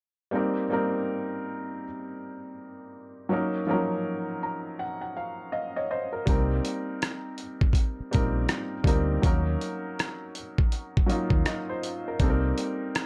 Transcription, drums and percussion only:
6.27 kick loud
6.27 closed hi-hat medium
6.65 closed hi-hat medium
7.02 cross-stick loud
7.02 closed hi-hat medium
7.38 closed hi-hat medium
7.61 kick loud
7.73 kick medium
7.73 closed hi-hat medium
8.13 kick medium
8.13 closed hi-hat medium
8.49 cross-stick loud
8.49 closed hi-hat medium
8.84 kick medium
8.84 closed hi-hat medium
9.23 kick loud
9.23 closed hi-hat medium
9.61 closed hi-hat medium
9.99 cross-stick loud
9.99 closed hi-hat medium
10.35 closed hi-hat medium
10.58 kick medium
10.72 closed hi-hat medium
10.97 kick medium
11.10 closed hi-hat medium
11.30 kick medium
11.46 cross-stick loud
11.46 closed hi-hat medium
11.83 closed hi-hat medium
12.20 kick loud
12.20 closed hi-hat medium
12.58 closed hi-hat medium
12.95 cross-stick loud
12.95 closed hi-hat medium

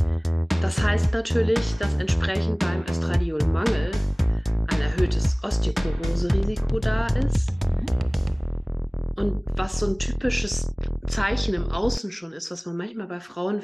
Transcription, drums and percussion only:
0.25 closed hi-hat medium
0.51 snare loud
0.51 clap medium
0.51 closed hi-hat medium
0.78 kick loud
0.78 closed hi-hat medium
1.04 kick loud
1.04 closed hi-hat medium
1.30 closed hi-hat medium
1.56 snare loud
1.56 clap loud
1.56 closed hi-hat medium
1.83 open hi-hat medium
2.09 kick loud
2.09 closed hi-hat medium
2.35 closed hi-hat medium
2.61 snare loud
2.61 clap medium
2.61 closed hi-hat medium
2.88 closed hi-hat medium
3.14 kick loud
3.14 closed hi-hat medium
3.40 kick loud
3.40 closed hi-hat medium
3.67 snare loud
3.67 clap loud
3.67 closed hi-hat medium
3.93 open hi-hat medium
4.19 kick loud
4.19 closed hi-hat medium
4.46 closed hi-hat medium
4.72 snare loud
4.72 clap medium
4.72 closed hi-hat medium
4.98 kick loud
4.98 closed hi-hat medium
5.24 kick loud
5.24 closed hi-hat medium
5.51 closed hi-hat medium
5.77 snare loud
5.77 clap loud
5.77 closed hi-hat medium
6.04 open hi-hat medium
6.30 kick loud
6.30 closed hi-hat medium
6.30 high tom medium
6.43 high tom medium
6.56 closed hi-hat medium
6.69 high tom medium
6.83 closed hi-hat medium
6.83 mid tom medium
7.09 closed hi-hat medium
7.09 mid tom medium
7.22 mid tom medium
7.35 kick loud
7.35 closed hi-hat medium
7.48 mid tom medium
7.61 closed hi-hat medium
7.61 mid tom loud
7.88 closed hi-hat medium
7.88 floor tom loud
8.01 floor tom medium
8.14 floor tom loud
8.14 open hi-hat medium
8.27 floor tom loud

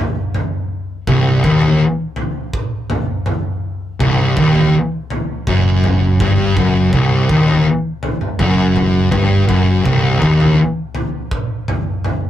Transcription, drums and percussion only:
0.34 floor tom medium
0.34 mid tom medium
1.07 kick loud
1.07 floor tom medium
1.44 kick medium
1.61 floor tom medium
2.16 floor tom medium
2.53 kick loud
2.90 floor tom medium
2.90 mid tom medium
3.26 floor tom medium
3.26 mid tom medium
4.00 kick loud
4.00 floor tom medium
4.37 kick loud
4.55 floor tom medium
5.10 floor tom loud
5.47 kick loud
5.84 floor tom medium
5.84 mid tom medium
6.20 kick loud
6.20 floor tom medium
6.20 mid tom medium
6.57 kick loud
6.93 kick loud
6.93 floor tom medium
7.29 kick loud
7.48 floor tom medium
8.03 floor tom medium
8.21 mid tom medium
8.39 kick loud
8.76 floor tom loud
8.76 mid tom medium
9.11 kick loud
9.11 floor tom medium
9.11 mid tom medium
9.49 kick loud
9.49 mid tom medium
9.85 kick loud
9.85 floor tom medium
10.22 kick medium
10.40 floor tom medium
10.95 floor tom loud
11.31 kick loud
11.68 floor tom loud
11.68 mid tom medium
12.04 floor tom medium
12.04 mid tom medium

